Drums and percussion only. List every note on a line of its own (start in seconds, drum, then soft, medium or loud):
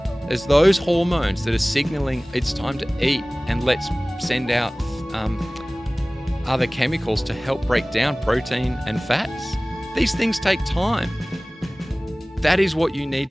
0.05 kick loud
0.05 closed hi-hat loud
0.05 tambourine soft
0.22 closed hi-hat soft
0.22 muted conga soft
0.22 high conga medium
0.35 closed hi-hat medium
0.35 tambourine soft
0.52 kick medium
0.52 closed hi-hat medium
0.52 tambourine soft
0.52 high conga medium
0.64 snare medium
0.64 tambourine medium
0.82 muted conga soft
0.93 closed hi-hat medium
0.93 tambourine soft
0.93 low conga medium
1.11 kick medium
1.11 closed hi-hat medium
1.11 tambourine soft
1.23 kick medium
1.23 closed hi-hat medium
1.23 tambourine soft
1.23 muted conga soft
1.40 tambourine soft
1.40 muted conga soft
1.53 kick medium
1.53 closed hi-hat medium
1.53 tambourine soft
1.53 high conga medium
1.71 closed hi-hat soft
1.71 tambourine soft
1.82 snare loud
1.82 tambourine medium
2.00 kick medium
2.00 snare soft
2.00 closed hi-hat soft
2.13 open hi-hat medium
2.13 tambourine soft
2.13 low conga medium
2.30 closed hi-hat soft
2.42 kick loud
2.42 closed hi-hat medium
2.42 tambourine soft
2.59 closed hi-hat soft
2.59 high conga medium
2.72 closed hi-hat medium
2.72 tambourine soft
2.89 kick medium
2.89 closed hi-hat medium
2.89 tambourine soft
2.89 high conga medium
3.01 snare loud
3.01 tambourine medium
3.31 closed hi-hat soft
3.31 tambourine soft
3.31 low conga medium
3.48 kick medium
3.48 closed hi-hat medium
3.48 tambourine soft
3.61 closed hi-hat medium
3.61 tambourine soft
3.61 muted conga soft
3.90 kick medium
3.90 closed hi-hat medium
3.90 tambourine soft
3.90 high conga medium
4.07 closed hi-hat soft
4.07 tambourine soft
4.19 tambourine medium
4.19 muted conga soft
4.23 snare loud
4.38 closed hi-hat soft
4.38 muted conga soft
4.49 open hi-hat medium
4.49 tambourine soft
4.49 low conga medium
4.68 closed hi-hat soft
4.79 kick loud
4.79 closed hi-hat medium
4.79 tambourine medium
4.79 muted conga soft
4.97 closed hi-hat soft
4.97 muted conga soft
4.97 high conga medium
5.09 closed hi-hat medium
5.09 tambourine soft
5.26 kick medium
5.26 closed hi-hat medium
5.26 high conga medium
5.39 snare medium
5.39 tambourine medium
5.39 muted conga soft
5.68 closed hi-hat medium
5.68 tambourine soft
5.68 low conga medium
5.86 kick medium
5.86 closed hi-hat soft
5.98 kick medium
5.98 closed hi-hat medium
5.98 tambourine soft
5.98 muted conga soft
6.14 tambourine soft
6.14 muted conga soft
6.26 kick medium
6.26 closed hi-hat medium
6.26 tambourine soft
6.26 high conga medium
6.45 closed hi-hat medium
6.45 tambourine soft
6.56 snare loud
6.56 tambourine medium
6.73 closed hi-hat soft
6.73 muted conga soft
6.85 open hi-hat medium
6.85 tambourine soft
6.85 low conga medium
7.03 closed hi-hat soft
7.16 kick loud
7.16 closed hi-hat medium
7.16 tambourine medium
7.32 closed hi-hat soft
7.32 muted conga soft
7.32 high conga medium
7.45 closed hi-hat medium
7.45 tambourine soft
7.62 kick medium
7.62 closed hi-hat soft
7.62 tambourine soft
7.62 high conga medium
7.74 snare medium
7.74 tambourine medium
7.74 muted conga soft
7.92 muted conga soft
8.04 closed hi-hat soft
8.04 tambourine soft
8.04 low conga medium
8.22 kick medium
8.22 closed hi-hat medium
8.22 tambourine soft
8.34 closed hi-hat medium
8.34 tambourine soft
8.51 closed hi-hat soft
8.51 tambourine soft
8.51 muted conga soft
8.63 kick medium
8.63 closed hi-hat medium
8.63 tambourine soft
8.63 high conga medium
8.81 closed hi-hat soft
8.81 tambourine soft
8.94 snare loud
8.94 tambourine medium
9.11 closed hi-hat soft
9.11 muted conga soft
9.24 open hi-hat medium
9.24 tambourine medium
9.24 low conga medium
9.40 closed hi-hat medium
9.53 kick loud
9.53 closed hi-hat medium
9.53 tambourine soft
9.53 muted conga soft
9.71 muted conga soft
9.71 high conga medium
9.83 closed hi-hat medium
9.83 tambourine soft
10.00 kick medium
10.00 closed hi-hat soft
10.00 tambourine soft
10.00 high conga medium
10.13 snare medium
10.13 tambourine medium
10.30 closed hi-hat soft
10.30 muted conga soft
10.41 closed hi-hat medium
10.41 tambourine soft
10.41 high conga soft
10.41 low conga medium
10.59 kick medium
10.59 closed hi-hat medium
10.59 tambourine soft
10.72 kick medium
10.72 snare medium
10.72 tambourine soft
10.89 tambourine soft
10.89 muted conga soft
11.01 snare medium
11.01 tambourine soft
11.01 high conga medium
11.20 snare medium
11.31 snare medium
11.31 tambourine medium
11.49 muted conga soft
11.61 snare loud
11.61 tambourine soft
11.61 low conga medium
11.80 snare medium
11.91 kick loud
11.91 closed hi-hat medium
11.91 muted conga soft
12.07 closed hi-hat soft
12.07 high conga medium
12.21 closed hi-hat medium
12.37 kick medium
12.37 closed hi-hat soft
12.37 high conga medium
12.50 cross-stick medium
12.50 closed hi-hat medium
12.50 muted conga soft
12.68 closed hi-hat soft
12.79 closed hi-hat soft
12.79 low conga medium
12.97 closed hi-hat soft
13.12 snare soft